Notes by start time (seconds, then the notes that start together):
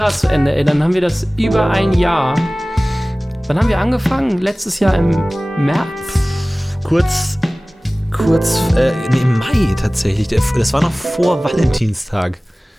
Already playing: F#1 G3 D4 A4 B4 F#5
0.06 shaker
0.23 G1 F#4, kick, closed hi-hat, tambourine, shaker
0.67 snare, shaker
0.91 shaker
1.09 G#1, closed hi-hat, tambourine, shaker
1.44 A3 E4
1.51 A1 G4 B4, shaker
1.59 C5
1.74 G4, shaker
1.92 A4, kick, closed hi-hat, tambourine, shaker
2.36 snare, shaker
2.59 shaker
2.77 B1, kick, closed hi-hat, tambourine, shaker
3.01 shaker
3.20 shaker
3.44 shaker
3.61 C2 B4, kick, closed hi-hat, tambourine, shaker
4.04 snare, shaker
4.29 shaker
4.47 closed hi-hat, tambourine, shaker
4.81 G3 D4
4.88 G1 F#5, kick, shaker
4.92 A4 B4
5.12 A4, shaker
5.30 G4, closed hi-hat, tambourine, shaker
5.73 snare, shaker
5.97 shaker
6.15 F#1, kick, closed hi-hat, tambourine, shaker
6.39 shaker
6.58 shaker
6.81 shaker
6.99 G1 F#4, kick, closed hi-hat, tambourine, shaker
7.42 snare, shaker
7.68 shaker
7.85 G#1, closed hi-hat, tambourine, shaker
8.20 A3 E4
8.26 A1 G4, shaker
8.31 B4 C5
8.50 A4, shaker
8.68 G4, kick, closed hi-hat, tambourine, shaker
9.11 snare, shaker
9.35 shaker
9.53 B1, kick, closed hi-hat, tambourine, shaker
9.77 shaker
9.96 shaker
10.20 shaker
10.37 C2 B4, kick, closed hi-hat, tambourine, shaker
10.80 snare, shaker
11.04 B4 E5, shaker
11.22 A4 D5, closed hi-hat, tambourine, shaker
11.46 G4 C5
11.56 G3 D4
11.64 G1 A4 F#5, kick, shaker
11.72 B4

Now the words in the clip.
Ära zu Ende, ey. Dann haben wir das über ein Jahr. Wann haben wir angefangen? Letztes Jahr im März? Kurz, kurz, äh, nee, im Mai tatsächlich. Das war noch vor Valentinstag.